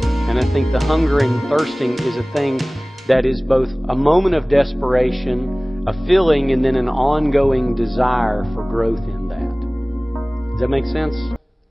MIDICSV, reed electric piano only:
0, 0, Header, 1, 2, 480
1, 0, Start_track
1, 0, Tempo, 779221
1, 17, Time_signature, 4, 2, 24, 8
1, 6998, End_track
2, 0, Start_track
2, 0, Title_t, "Reed electric piano"
2, 0, Program_c, 0, 4
2, 9, Note_on_c, 0, 58, 85
2, 18, Note_on_c, 0, 60, 74
2, 29, Note_on_c, 0, 61, 77
2, 38, Note_on_c, 0, 63, 89
2, 840, Note_off_c, 0, 58, 0
2, 844, Note_off_c, 0, 60, 0
2, 850, Note_off_c, 0, 61, 0
2, 854, Note_off_c, 0, 63, 0
2, 874, Note_on_c, 0, 58, 80
2, 880, Note_on_c, 0, 60, 79
2, 883, Note_on_c, 0, 61, 73
2, 890, Note_on_c, 0, 65, 95
2, 1192, Note_off_c, 0, 58, 0
2, 1195, Note_off_c, 0, 60, 0
2, 1196, Note_off_c, 0, 61, 0
2, 1199, Note_off_c, 0, 65, 0
2, 1929, Note_on_c, 0, 54, 63
2, 1940, Note_on_c, 0, 58, 59
2, 1951, Note_on_c, 0, 61, 59
2, 1960, Note_on_c, 0, 65, 71
2, 2760, Note_off_c, 0, 54, 0
2, 2765, Note_off_c, 0, 58, 0
2, 2771, Note_off_c, 0, 61, 0
2, 2775, Note_off_c, 0, 65, 0
2, 2793, Note_on_c, 0, 54, 60
2, 2799, Note_on_c, 0, 58, 58
2, 2803, Note_on_c, 0, 61, 58
2, 2810, Note_on_c, 0, 65, 66
2, 3111, Note_off_c, 0, 54, 0
2, 3114, Note_off_c, 0, 58, 0
2, 3116, Note_off_c, 0, 61, 0
2, 3119, Note_off_c, 0, 65, 0
2, 3125, Note_on_c, 0, 54, 80
2, 3135, Note_on_c, 0, 58, 72
2, 3145, Note_on_c, 0, 61, 75
2, 3154, Note_on_c, 0, 66, 89
2, 3827, Note_off_c, 0, 54, 0
2, 3832, Note_off_c, 0, 58, 0
2, 3837, Note_off_c, 0, 61, 0
2, 3841, Note_off_c, 0, 66, 0
2, 3847, Note_on_c, 0, 54, 70
2, 3856, Note_on_c, 0, 58, 63
2, 3866, Note_on_c, 0, 61, 68
2, 3877, Note_on_c, 0, 63, 80
2, 4679, Note_off_c, 0, 54, 0
2, 4683, Note_off_c, 0, 58, 0
2, 4688, Note_off_c, 0, 61, 0
2, 4693, Note_off_c, 0, 63, 0
2, 4716, Note_on_c, 0, 54, 72
2, 4722, Note_on_c, 0, 58, 71
2, 4727, Note_on_c, 0, 61, 64
2, 4733, Note_on_c, 0, 65, 79
2, 5033, Note_off_c, 0, 54, 0
2, 5036, Note_off_c, 0, 58, 0
2, 5038, Note_off_c, 0, 61, 0
2, 5041, Note_off_c, 0, 65, 0
2, 5047, Note_on_c, 0, 54, 60
2, 5058, Note_on_c, 0, 58, 53
2, 5069, Note_on_c, 0, 61, 58
2, 5078, Note_on_c, 0, 66, 70
2, 5748, Note_off_c, 0, 54, 0
2, 5754, Note_off_c, 0, 58, 0
2, 5759, Note_off_c, 0, 61, 0
2, 5764, Note_off_c, 0, 66, 0
2, 5765, Note_on_c, 0, 58, 66
2, 5775, Note_on_c, 0, 60, 58
2, 5785, Note_on_c, 0, 61, 61
2, 5794, Note_on_c, 0, 65, 75
2, 6598, Note_off_c, 0, 58, 0
2, 6602, Note_off_c, 0, 60, 0
2, 6607, Note_off_c, 0, 61, 0
2, 6612, Note_off_c, 0, 65, 0
2, 6635, Note_on_c, 0, 58, 64
2, 6640, Note_on_c, 0, 60, 56
2, 6644, Note_on_c, 0, 61, 60
2, 6650, Note_on_c, 0, 65, 71
2, 6952, Note_off_c, 0, 58, 0
2, 6955, Note_off_c, 0, 60, 0
2, 6956, Note_off_c, 0, 61, 0
2, 6959, Note_off_c, 0, 65, 0
2, 6966, Note_on_c, 0, 58, 89
2, 6977, Note_on_c, 0, 60, 82
2, 6998, Note_off_c, 0, 58, 0
2, 6998, Note_off_c, 0, 60, 0
2, 6998, End_track
0, 0, End_of_file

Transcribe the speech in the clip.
And I think the hunger and thirsting is a thing that is both a moment of desperation a feeling and then an ongoing desire for growth in that. Does that make sense?